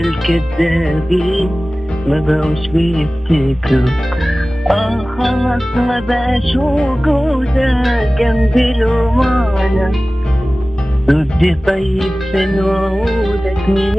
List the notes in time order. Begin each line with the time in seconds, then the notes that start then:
Already playing: A#3 D4 E4 A4
0.01 A4, muted clean electric guitar stroke
0.16 A#1 E3 A#3 D4 G4
0.21 C5
0.50 E3 A#3 D4 G4, muted fingered electric bass stroke
0.68 E2, muted clean electric guitar stroke
0.85 F2 D#3 A3 C4 D#4 G4
1.03 muted clean electric guitar stroke
1.20 D#3 A3 C4 G4
1.38 F3 A3 C4 D#4 G4, muted clean electric guitar stroke
1.73 muted clean electric guitar stroke
1.89 F2 D#3 A3 C4 G4
2.08 A3 C4 D#4 G4, muted clean electric guitar stroke
2.25 muted clean electric guitar stroke, muted fingered electric bass stroke
2.43 F2 D#3 A3 C4 G4
2.60 muted clean electric guitar stroke
2.77 F2, muted clean electric guitar stroke
2.93 D#3 A3 C4 G4
3.29 F2 D#3 A3 C4 G4
3.47 muted clean electric guitar stroke
3.63 C2 E3 A#3 D4 E4 G4
3.68 G4
3.82 muted clean electric guitar stroke
3.87 A4
3.98 E3 A#3 D4 G4
4.03 C5
4.16 E2 A#3 D4 E4 A#4, muted clean electric guitar stroke
4.21 D5
4.51 muted clean electric guitar stroke
4.67 G2 E3 A#3 D4 G4
4.86 A#3 D4 E4 G4, muted clean electric guitar stroke
5.03 muted clean electric guitar stroke
5.20 G2 E3 A#3 D4 G4
5.25 C5
5.38 muted clean electric guitar stroke
5.56 A4, muted clean electric guitar stroke
5.73 A#1 E3 A#3 D4 G4 C5
6.07 E3 A#3 D4 G4, muted fingered electric bass stroke
6.26 G2, muted clean electric guitar stroke
6.43 E2 A#3 D4 E4 G4
6.61 muted clean electric guitar stroke
6.77 E3 A#3 D4 G4
6.96 C3 A#3 D4 E4 A#4, muted clean electric guitar stroke
7.29 muted clean electric guitar stroke
7.46 C2 E3 A#3 D4 G4
7.65 D3 A#3 E4 A#4, muted clean electric guitar stroke
7.82 D#5, muted clean electric guitar stroke
8.00 C2 E3 A#3 D4 G4
8.17 muted clean electric guitar stroke
8.35 C2, muted clean electric guitar stroke
8.51 E3 A#3 D4 G4
8.86 A1 E3 A#3 D4 G4
9.04 G1, muted clean electric guitar stroke
9.21 F2 D#3 A3 C4 D#4 G4 C5
9.39 muted clean electric guitar stroke
9.56 D#3 A3 C4 G4
9.73 A2 A3 C4 D#4 A4, muted clean electric guitar stroke
9.94 F4
10.08 muted clean electric guitar stroke
10.25 C2 D#3 A3 C4 G4
10.42 A3 C4 D#4 G4, muted clean electric guitar stroke
10.61 muted clean electric guitar stroke
10.78 C2 D#3 A3 C4 G4
10.95 muted clean electric guitar stroke
11.13 muted clean electric guitar stroke
11.29 D#2 D#3 A3 C4 G4
11.64 D#3 A3 C4 G4, muted fingered electric bass stroke
11.82 C2
11.98 F2 D#3 G#3 C4 D#4 G4 G#4
12.17 C5, muted clean electric guitar stroke
12.34 D#3 G#3 C4 G#4 D5
12.51 F3 G#3 C4 D#4 G4, muted clean electric guitar stroke
12.87 muted clean electric guitar stroke
13.03 F2 D#3 G#3 C4 G#4
13.07 C5
13.21 G#3 C4 D#4 G4 G5, muted clean electric guitar stroke
13.38 muted clean electric guitar stroke, muted fingered electric bass stroke
13.56 F2 D#3 G#3 C4 F4 G#4
13.73 G#4, muted clean electric guitar stroke
13.91 muted clean electric guitar stroke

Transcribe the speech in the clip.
الكذابين ما بقوش بيفتكروا. آه خلاص ما بقاش وجودك جنبي له معنى ردي طيب فين وعودك من